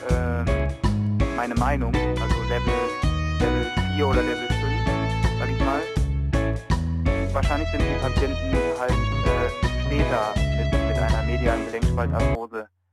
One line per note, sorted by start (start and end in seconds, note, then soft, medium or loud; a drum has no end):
0.09 0.45 E2 medium
0.09 kick loud
0.09 closed hi-hat medium
0.47 0.68 C#2 medium
0.47 0.63 C#4 medium
0.47 0.63 E4 medium
0.47 0.63 G#4 medium
0.47 0.64 G#4 medium
0.47 0.63 C#5 medium
0.47 0.64 C#5 loud
0.47 kick medium
0.47 closed hi-hat medium
0.69 muted clean electric guitar stroke soft
0.69 closed hi-hat soft
0.84 1.18 G#2 medium
0.84 kick medium
0.84 cross-stick loud
0.84 closed hi-hat medium
1.20 1.36 C#4 medium
1.20 1.37 E4 medium
1.20 1.36 E4 medium
1.20 1.36 G#4 medium
1.20 1.37 G#4 medium
1.20 1.37 C#5 medium
1.20 kick medium
1.20 open hi-hat medium
1.43 1.49 G#4 soft
1.43 1.49 C#5 soft
1.43 closed hi-hat soft
1.56 1.91 B1 loud
1.56 kick loud
1.56 closed hi-hat medium
1.93 2.63 B1 medium
1.93 2.09 B3 medium
1.93 2.09 D#4 medium
1.93 2.10 D#4 medium
1.93 2.10 F#4 medium
1.93 2.01 A4 medium
1.93 2.10 B4 medium
1.93 2.11 B4 medium
1.93 kick medium
1.93 closed hi-hat medium
2.16 2.69 B4 medium
2.16 closed hi-hat medium
2.29 kick loud
2.29 cross-stick loud
2.29 closed hi-hat medium
2.67 2.83 B3 medium
2.67 2.83 D#4 medium
2.67 2.83 F#4 medium
2.67 2.84 F#4 medium
2.67 2.84 B4 loud
2.67 3.04 C#5 medium
2.67 kick medium
2.67 open hi-hat medium
2.89 closed hi-hat soft
3.02 3.38 D#2 loud
3.02 3.42 D#5 medium
3.02 kick loud
3.02 closed hi-hat medium
3.39 3.61 B1 medium
3.39 3.56 B3 medium
3.39 3.57 D#4 medium
3.39 3.56 D#4 medium
3.39 3.57 F#4 medium
3.39 3.57 B4 medium
3.39 4.13 F#5 loud
3.39 kick medium
3.39 closed hi-hat medium
3.63 muted clean electric guitar stroke soft
3.63 closed hi-hat soft
3.77 4.11 F#2 medium
3.77 kick medium
3.77 cross-stick loud
3.77 closed hi-hat medium
4.13 4.29 B3 medium
4.13 4.30 D#4 medium
4.13 4.29 D#4 medium
4.13 4.30 F#4 medium
4.13 4.30 B4 medium
4.13 4.52 F#5 medium
4.13 kick medium
4.13 open hi-hat medium
4.36 4.42 F#4 soft
4.36 4.42 B4 soft
4.36 closed hi-hat soft
4.50 4.84 A1 loud
4.50 5.93 A4 medium
4.50 kick loud
4.50 closed hi-hat medium
4.86 5.56 A1 medium
4.86 5.02 C#4 medium
4.86 5.02 E4 medium
4.86 5.03 E4 medium
4.86 5.03 A4 medium
4.86 5.03 C#5 medium
4.86 5.04 C#5 medium
4.86 kick medium
4.86 closed hi-hat medium
5.09 closed hi-hat medium
5.22 kick loud
5.22 cross-stick loud
5.22 closed hi-hat medium
5.60 5.76 C#4 medium
5.60 5.76 E4 medium
5.60 5.76 A4 medium
5.60 5.76 C#5 medium
5.60 5.77 C#5 loud
5.60 kick medium
5.60 open hi-hat medium
5.82 closed hi-hat medium
5.95 6.31 C#2 medium
5.95 kick loud
5.95 closed hi-hat medium
6.33 6.54 A1 medium
6.33 6.49 C#4 medium
6.33 6.49 E4 medium
6.33 6.49 A4 medium
6.33 6.50 A4 medium
6.33 6.50 C#5 medium
6.33 kick medium
6.33 closed hi-hat medium
6.55 muted clean electric guitar stroke soft
6.55 closed hi-hat soft
6.70 7.04 E2 medium
6.70 kick medium
6.70 cross-stick loud
6.70 closed hi-hat medium
7.05 7.44 F#1 medium
7.05 7.22 C#4 medium
7.05 7.22 E4 medium
7.05 7.23 E4 medium
7.05 7.22 A4 medium
7.05 7.23 A4 medium
7.05 7.22 C#5 medium
7.05 7.23 C#5 medium
7.05 kick medium
7.05 open hi-hat medium
7.29 7.35 A4 soft
7.29 7.35 C#5 soft
7.29 closed hi-hat soft
7.43 7.77 E1 loud
7.43 7.78 E5 loud
7.43 kick medium
7.43 closed hi-hat medium
7.79 8.49 E1 medium
7.79 7.93 C#3 medium
7.79 7.95 B3 medium
7.79 7.95 E4 medium
7.79 7.96 E4 medium
7.79 7.96 G#4 medium
7.79 7.96 B4 medium
7.79 7.96 B4 loud
7.79 8.49 D#5 medium
7.79 kick medium
7.79 closed hi-hat medium
8.02 8.11 B2 medium
8.02 closed hi-hat medium
8.16 kick loud
8.16 cross-stick loud
8.16 closed hi-hat medium
8.52 8.68 B3 medium
8.52 8.69 E4 medium
8.52 8.69 G#4 medium
8.52 8.69 B4 medium
8.52 8.70 B4 loud
8.52 kick medium
8.52 open hi-hat medium
8.76 closed hi-hat soft
8.88 9.24 G#1 loud
8.88 9.03 B2 medium
8.88 kick loud
8.88 cross-stick medium
8.88 closed hi-hat medium
8.93 9.61 C#5 medium
9.12 9.20 C#3 medium
9.25 9.47 E1 medium
9.25 9.40 B2 medium
9.25 9.41 B3 medium
9.25 9.42 E4 medium
9.25 9.43 E4 medium
9.25 9.42 G#4 medium
9.25 9.43 G#4 medium
9.25 9.42 B4 medium
9.25 9.43 B4 medium
9.25 kick medium
9.25 closed hi-hat medium
9.47 muted clean electric guitar stroke soft
9.47 closed hi-hat soft
9.63 9.97 B1 medium
9.63 10.38 D#5 medium
9.63 kick medium
9.63 cross-stick medium
9.63 closed hi-hat medium
9.85 9.94 C#3 medium
9.98 10.13 B2 medium
9.98 10.15 B3 medium
9.98 10.15 E4 medium
9.98 10.15 G#4 medium
9.98 10.16 G#4 medium
9.98 10.15 B4 medium
9.98 10.16 B4 medium
9.98 kick medium
9.98 open hi-hat medium
10.22 10.28 G#4 soft
10.22 10.28 B4 soft
10.22 closed hi-hat soft
10.36 10.70 C#2 loud
10.36 11.43 E5 medium
10.36 kick loud
10.36 closed hi-hat medium
10.72 11.42 C#2 medium
10.72 10.87 C#3 medium
10.72 10.88 C#4 medium
10.72 10.88 E4 medium
10.72 10.89 E4 medium
10.72 10.89 G#4 medium
10.72 10.89 C#5 medium
10.72 10.90 C#5 medium
10.72 kick medium
10.72 closed hi-hat medium
10.95 11.04 B2 medium
10.95 closed hi-hat medium
11.08 kick loud
11.08 cross-stick loud
11.08 closed hi-hat medium
11.45 11.62 C#4 medium
11.45 11.62 E4 medium
11.45 11.62 G#4 medium
11.45 11.63 G#4 medium
11.45 11.62 C#5 medium
11.45 11.63 C#5 loud
11.45 kick medium
11.45 open hi-hat medium
11.69 closed hi-hat soft
11.82 12.17 E2 loud
11.82 11.96 B2 medium
11.82 kick loud
11.82 closed hi-hat medium
12.06 12.14 C#3 medium
12.19 12.35 C#2 medium
12.19 12.33 B2 medium
12.19 12.35 C#4 medium
12.19 12.35 E4 medium
12.19 12.35 G#4 medium
12.19 12.35 C#5 medium
12.19 kick medium
12.19 closed hi-hat medium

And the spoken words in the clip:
ähm, meine Meinung, also Level Level 4 oder Level 5, sag ich mal. Wahrscheinlich sind die Patienten halt äh, später mit, mit einer medialen Gelenkspaltarthrose